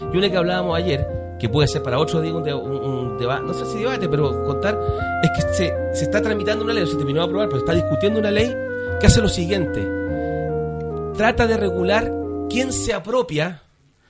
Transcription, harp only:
0.00 0.72 D#2 soft
0.00 0.28 A#3 soft
0.00 0.29 D#4 soft
0.00 0.29 G4 soft
0.29 0.72 A#3 soft
0.29 0.72 D#4 soft
0.29 0.72 G4 soft
0.69 3.06 F2 soft
1.08 1.46 G#3 soft
1.08 1.47 C4 soft
1.08 1.47 F4 soft
1.48 1.85 G#3 soft
1.48 1.85 C4 soft
1.48 1.86 F4 soft
1.86 2.24 G#3 soft
1.86 2.25 C4 soft
1.86 2.25 F4 soft
2.25 2.62 G#3 soft
2.25 2.63 C4 soft
2.25 2.63 F4 soft
2.63 3.05 G#3 soft
2.63 3.41 C4 soft
2.63 3.06 F4 soft
3.03 4.25 C2 soft
3.42 3.80 A#3 soft
3.42 3.81 C4 soft
3.42 3.81 E4 soft
3.81 4.25 A#3 soft
3.81 4.60 C4 soft
3.81 4.25 E4 soft
4.21 5.36 F2 soft
4.61 4.99 G#3 soft
4.61 4.99 C4 soft
4.61 4.99 F4 soft
5.00 5.74 G#3 soft
5.00 5.76 C4 soft
5.00 7.75 F4 soft
5.37 7.74 F2 soft
5.75 6.14 G#3 soft
5.75 6.15 C4 soft
5.79 6.15 D4 soft
6.15 6.53 G#3 soft
6.15 6.54 C4 soft
6.15 6.54 D4 soft
6.54 6.93 G#3 soft
6.54 6.93 C4 soft
6.54 6.94 D4 soft
6.94 7.31 G#3 soft
6.94 7.32 C4 soft
6.94 7.32 D4 soft
7.32 7.74 G#3 soft
7.32 7.75 C4 soft
7.32 9.25 D4 soft
7.70 8.89 G2 soft
8.09 8.46 G3 soft
8.09 8.46 B3 soft
8.09 8.47 G4 soft
8.47 9.25 G3 soft
8.47 10.10 B3 soft
8.47 9.26 G4 soft
8.86 10.10 F2 medium
9.26 9.64 G3 soft
9.26 9.65 D4 soft
9.26 9.65 G4 soft
9.66 10.46 G3 soft
9.66 10.10 D4 soft
9.66 10.47 G4 soft
10.06 11.35 D#2 medium
10.47 10.89 G3 soft
10.47 10.89 D#4 soft
10.47 10.90 G4 soft
10.90 11.36 G3 soft
10.90 11.36 D#4 soft
10.90 11.36 G4 soft
11.32 12.73 F2 soft
11.75 12.20 G#3 soft
11.75 12.21 D4 soft
11.75 12.21 F4 soft
12.21 12.73 G#3 soft
12.21 12.73 D4 soft
12.21 12.73 F4 soft
12.68 12.88 G2 soft

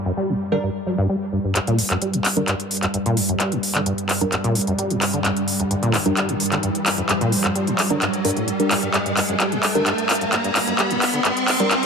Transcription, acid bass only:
0.06 0.12 F#2 medium
0.17 0.31 G3 medium
0.29 0.35 G2 loud
0.52 0.58 D3 medium
0.63 0.70 G2 medium
0.86 0.96 F#3 medium
0.98 1.07 G2 loud
1.09 1.16 G3 medium
1.33 1.39 G2 medium
1.44 1.54 G2 medium
1.56 1.60 G2 medium
1.67 1.80 A#2 loud
1.79 1.83 G2 medium
1.91 1.97 F#2 medium
2.02 2.15 G3 medium
2.14 2.20 G2 loud
2.37 2.43 D3 medium
2.48 2.54 G2 medium
2.83 2.87 F#2 medium
2.94 2.98 G2 medium
3.06 3.19 A#2 loud
3.17 3.21 G2 medium
3.29 3.35 F#2 medium
3.40 3.54 G3 medium
3.52 3.58 G2 loud
3.75 3.81 D3 medium
3.86 3.93 G2 medium
4.21 4.25 F#2 medium
4.32 4.36 G2 medium
4.44 4.57 A#2 loud
4.55 4.59 G2 medium
4.67 4.74 F#2 medium
4.79 4.92 G3 medium
4.90 4.97 G2 loud
5.14 5.20 D3 medium
5.25 5.31 G2 medium
5.60 5.63 F#2 medium
5.71 5.75 G2 medium
5.83 5.95 A#2 loud
5.94 5.98 G2 medium
6.06 6.12 F#2 medium
6.17 6.30 G3 medium
6.29 6.35 G2 loud
6.52 6.58 D3 medium
6.63 6.70 G2 medium
6.98 7.02 F#2 medium
7.09 7.13 G2 medium
7.21 7.34 A#2 loud
7.32 7.36 G2 medium
7.44 7.50 F#2 medium
7.55 7.69 G3 medium
7.67 7.74 G2 loud
7.90 7.97 D3 medium
8.02 8.08 G2 medium
8.25 8.31 G2 loud
8.37 8.49 A2 medium
8.48 8.52 G2 medium
8.71 8.75 G2 medium
8.83 8.89 G2 medium
8.94 8.98 G2 medium
9.06 9.12 G2 medium
9.17 9.21 G2 medium
9.29 9.35 F#2 medium
9.40 9.53 G3 medium
9.52 9.58 G2 loud
9.75 9.81 D3 medium
9.86 9.93 G2 medium
10.21 10.25 F#2 medium
10.32 10.36 G2 medium
10.44 10.50 G2 medium
10.55 10.59 G2 medium
10.67 10.74 F#2 medium
10.79 10.92 G3 medium
10.90 10.97 G2 loud
11.13 11.20 D3 medium
11.25 11.31 G2 medium
11.60 11.63 F#2 medium
11.71 11.75 G2 medium

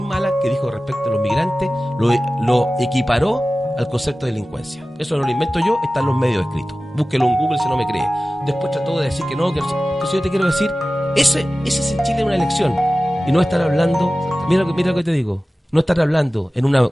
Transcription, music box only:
0.13 0.91 C#6 medium
0.92 1.28 C#6 medium
1.30 2.11 A#5 medium
2.09 2.27 G#5 medium
2.48 3.31 F#5 medium
5.23 5.40 G#5 medium
5.62 5.98 A#5 medium
6.00 7.23 C6 medium
7.20 7.57 F#5 medium
7.60 7.97 A#5 medium
8.00 8.76 G#5 medium
9.21 9.62 C6 medium
9.61 9.98 C#6 medium
10.01 10.42 D#6 loud
10.42 10.82 F6 medium
10.81 12.02 D#6 loud
11.99 12.39 F5 medium
12.40 12.78 G#5 medium
12.78 13.97 F#5 medium
13.94 14.34 A#5 medium
14.31 15.00 C#6 medium

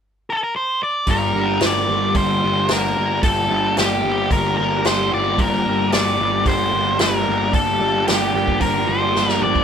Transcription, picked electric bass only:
1.08 1.32 G1 medium
1.34 1.59 G1 medium
1.62 1.86 G1 medium
1.89 2.14 G1 medium
2.15 2.40 G1 medium
2.44 2.68 G1 medium
2.71 2.95 G1 medium
2.98 3.22 G1 medium
3.23 3.48 G1 medium
3.51 3.75 G1 medium
3.78 4.02 G1 medium
4.04 4.29 G1 medium
4.31 4.56 G1 medium
4.59 4.83 G1 medium
4.86 5.10 G1 medium
5.13 5.37 G1 medium
5.39 5.63 G1 medium
5.66 5.90 G1 medium
5.94 6.18 G1 medium
6.20 6.44 G1 medium
6.47 6.71 G1 medium
6.74 6.98 G1 medium
7.00 7.25 G1 medium
7.29 7.53 G1 medium
7.54 7.79 G1 medium
7.81 8.06 G1 medium
8.09 8.33 G1 medium
8.35 8.59 G1 medium
8.62 8.86 G1 medium
8.88 9.13 G1 medium
9.15 9.40 G1 medium
9.42 9.64 G1 medium

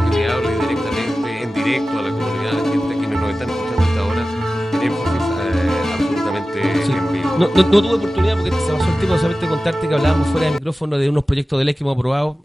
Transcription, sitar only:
0.00 0.14 E4 medium
0.00 0.27 A4 soft
0.12 0.29 G#4 loud
0.29 0.45 A4 loud
0.44 0.60 E4 loud
0.61 0.76 C#4 loud
0.76 0.93 B3 medium
0.91 1.09 A3 medium
1.07 1.23 C#4 medium
1.24 1.39 A4 soft
1.40 1.70 A4 soft
1.56 2.20 C#4 medium
1.87 2.01 A4 soft
2.03 2.33 A4 soft
2.20 2.51 B3 medium
2.35 2.65 A4 soft
2.52 2.56 C#4 medium
2.57 2.64 E4 medium
2.64 3.48 C#4 medium
3.00 3.14 A4 soft
3.15 3.30 A4 soft
3.31 3.60 A4 soft
3.48 3.80 B3 medium
3.63 3.92 A4 soft
3.80 4.76 A3 medium
4.10 4.23 A4 soft
4.24 4.40 A4 soft
4.41 4.55 A4 soft
4.56 4.86 A4 soft
4.72 4.89 C#4 medium
4.89 5.05 B3 medium
5.06 5.10 E4 loud
5.10 5.17 C#4 medium
5.20 5.53 E4 medium
5.37 5.66 A4 soft
5.53 5.68 C#4 medium
5.69 5.84 B3 medium
5.84 5.99 A3 medium
5.99 6.11 C#4 loud
6.11 6.15 G#4 medium
6.16 6.30 E4 medium
6.31 6.45 A4 soft
6.47 6.75 A4 soft
6.63 6.67 C#4 loud
6.68 6.74 E4 medium
6.74 7.23 C#4 loud
6.92 7.07 A4 soft
7.09 7.38 A4 soft
7.23 7.55 B3 medium
7.39 7.69 A4 soft
7.55 8.51 C#4 loud
7.86 8.01 A4 soft
8.02 8.16 A4 soft
8.18 8.33 A4 soft
8.35 8.63 A4 soft
8.51 8.79 B3 loud
8.66 8.94 A4 soft
8.82 9.71 A3 medium
8.98 9.11 A4 soft
9.12 9.27 A4 soft
9.28 9.41 A4 soft
9.42 9.57 A4 soft
9.58 9.72 A4 soft
9.73 10.02 A4 soft
9.98 10.04 E4 medium
10.06 10.35 C#4 loud
10.20 10.49 A4 soft
10.36 10.58 B3 medium
10.51 10.58 A4 soft

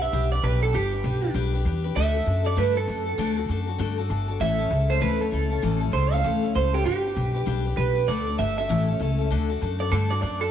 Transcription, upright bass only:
0.00 0.12 B1 medium
0.13 0.42 B1 loud
0.43 0.73 B1 loud
0.74 1.03 G1 loud
1.04 1.34 B1 loud
1.35 1.64 B1 loud
1.65 1.95 E2 loud
1.96 2.25 D2 medium
2.27 2.56 F#2 loud
2.57 2.86 G2 loud
2.88 3.17 F#2 medium
3.18 3.48 D2 medium
3.49 3.78 F#2 medium
3.79 4.09 G2 medium
4.10 4.39 G1 medium
4.40 4.70 A1 medium
4.71 5.00 C#2 loud
5.01 5.31 D2 medium
5.32 5.62 C#2 medium
5.63 5.93 A1 medium
5.93 6.23 C#2 medium
6.24 6.54 D2 loud
6.55 6.85 C#2 medium
6.86 7.15 G1 medium
7.17 7.46 B1 loud
7.47 7.76 B1 medium
7.78 8.07 B1 medium
8.08 8.38 D2 loud
8.39 8.68 G1 medium
8.70 8.99 A1 loud
9.00 9.29 C#2 medium
9.31 9.60 D2 medium
9.62 9.91 F#2 medium
9.92 10.21 G2 medium
10.23 10.51 F#2 loud

